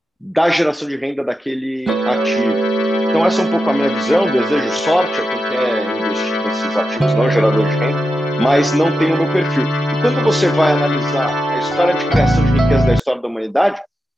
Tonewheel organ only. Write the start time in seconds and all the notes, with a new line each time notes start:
1.87 A3 E4 G4 B4 C#5
7.00 D3 G3 C#4 F#4 A#4
7.43 D3 E4 F#4 A4 C5
12.10 C#4 E4 G4 B4